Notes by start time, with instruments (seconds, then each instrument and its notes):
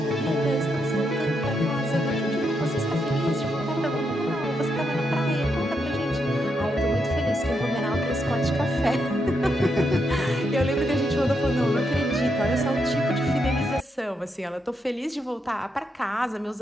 Already playing: string machine C#3 A3 E4 G#5, synth texture F#4 G#5
0.10 synth arpeggio sound A2, lead electric guitar A4
0.27 synth arpeggio sound E3
0.44 synth arpeggio sound C#3
0.60 synth arpeggio sound E3
0.77 synth arpeggio sound A2
0.94 synth arpeggio sound G#3
1.11 synth arpeggio sound E4, lead electric guitar B4
1.27 synth arpeggio sound D#3
1.44 synth arpeggio sound A2, lead electric guitar C#5
1.61 synth arpeggio sound E3
1.77 synth arpeggio sound C#3
1.94 synth arpeggio sound E3
2.11 synth arpeggio sound A2, lead electric guitar A4
2.27 synth arpeggio sound G#3
2.44 synth arpeggio sound E4, lead electric guitar G#4
2.61 synth arpeggio sound D#3
2.77 synth arpeggio sound A2
2.94 synth arpeggio sound E3
3.11 synth arpeggio sound C#3
3.27 synth arpeggio sound E3
3.44 synth arpeggio sound A2
3.60 synth arpeggio sound G#3
3.77 synth arpeggio sound E4
3.94 synth arpeggio sound D#3
4.10 synth arpeggio sound A2
4.27 synth arpeggio sound E3
4.44 synth arpeggio sound A3, lead electric guitar A4
4.60 synth arpeggio sound A3
4.77 synth arpeggio sound D#3, lead electric guitar B4
4.94 synth arpeggio sound E3
5.10 synth arpeggio sound E3
5.27 synth arpeggio sound E3
5.43 synth arpeggio sound C#2, string machine C#3 B3 E4 G#4, lead electric guitar C#5
5.60 synth arpeggio sound G#2
5.77 synth arpeggio sound E2
5.94 synth arpeggio sound G#2
6.11 synth arpeggio sound C#2
6.27 synth arpeggio sound B2
6.44 synth arpeggio sound G#3
6.61 synth arpeggio sound F#2
6.77 synth arpeggio sound C#2, lead electric guitar E5
6.94 synth arpeggio sound G#2
7.10 synth arpeggio sound E2
7.27 synth arpeggio sound G#2
7.44 synth arpeggio sound C#2, lead electric guitar D5
7.61 synth arpeggio sound B2
7.77 synth arpeggio sound G#3
7.94 synth arpeggio sound F#2
8.03 lead electric guitar D5
8.11 synth arpeggio sound C#2, lead electric guitar C#5
8.27 synth arpeggio sound G#2
8.44 synth arpeggio sound E2
8.61 synth arpeggio sound G#2
8.77 synth arpeggio sound C#2
8.94 synth arpeggio sound B2
9.10 synth arpeggio sound G#3
9.27 synth arpeggio sound F#2
9.43 synth arpeggio sound C#2, lead electric guitar B4
9.60 synth arpeggio sound G#2
9.77 synth arpeggio sound E2
9.94 synth arpeggio sound G#2
10.10 synth arpeggio sound C#2
10.27 synth arpeggio sound B2
10.44 synth arpeggio sound G#3
10.60 synth arpeggio sound F#2
10.77 synth arpeggio sound C#2, lead electric guitar C#5
10.94 synth arpeggio sound G#2
11.10 synth arpeggio sound E2
11.27 synth arpeggio sound G#2
11.44 synth arpeggio sound C#2
11.61 synth arpeggio sound B2
11.77 synth arpeggio sound G#3, lead electric guitar D5
11.94 synth arpeggio sound F#2
12.11 synth arpeggio sound C#2, lead electric guitar E5
12.27 synth arpeggio sound G#2
12.44 synth arpeggio sound E2
12.61 synth arpeggio sound G#2, lead electric guitar D5
12.77 synth arpeggio sound C#2, lead electric guitar E5
12.94 synth arpeggio sound B2
13.10 synth arpeggio sound G#3, lead electric guitar F#5
13.27 synth arpeggio sound F#2
13.44 synth arpeggio sound C#2, lead electric guitar G#5
13.61 synth arpeggio sound G#2
13.77 synth arpeggio sound E2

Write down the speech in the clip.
Bianca, estamos voltando para casa, do que que você está feliz de voltar para Blumenau? Você estava na praia? Conta pra gente. Ah, eu tô muito feliz que em Blumenau tem spot café. eu lembro que a gente mandou falou: "Não, não acredito. Olha só o tipo de fidelização, assim, ela tô feliz de voltar para casa, meus